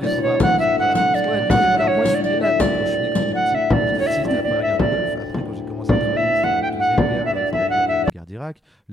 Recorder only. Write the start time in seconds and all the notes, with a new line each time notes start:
0.04 D5
0.22 C#5
0.42 F#5
0.59 E5
0.79 F#5
0.95 F#5
1.14 D5
1.50 F#5
1.78 E5
1.87 C#5
2.15 D5
2.23 D5
2.42 E5
2.61 D5
3.35 F#5
3.55 E5
3.73 D5
4.00 C#5
4.07 E5
4.26 D5
4.43 D5
4.62 E5
4.80 D5
5.89 D5
6.17 E5
6.44 F#5
6.62 G5
6.80 F#5
6.98 D5
7.25 E5
7.34 D5
7.52 E5
7.70 F#5
7.88 E5
8.05 D5